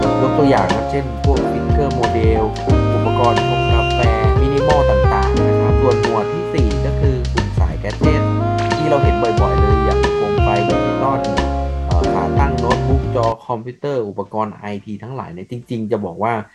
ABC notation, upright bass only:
X:1
M:4/4
L:1/16
Q:"Swing 16ths" 1/4=90
K:Ab
V:1 name="Upright bass" clef=bass
B,,,4 D,,3 z E,,4 F,,2 =A,,,2 | A,,,4 C,,4 B,,,4 C,,4 | A,,,4 B,,,4 C,,4 G,,,2 =A,,,2 | A,,,4 B,,,4 C,,4 E,,2 _C,,2 |
B,,,4 D,,4 E,,4 C,,2 =A,,,2 |]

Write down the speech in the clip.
ยกตัวอย่างนะครับ เช่น พวก figure model อุปกรณ์ชงกาแฟ มินิมอลต่างๆนะครับ ส่วนหมวดทีสี่ 4 ก็คือกลุ่มสาย gadget ที่เราเห็นบ่อยๆ เลยอย่างโคมไฟดิจิตอล ขาตั้งโน้ตบุ๊กจอคอมพิวเตอร์อุปกรณ์ IT ทั้งหลายเนี่ยจริง ๆ จะบอกว่า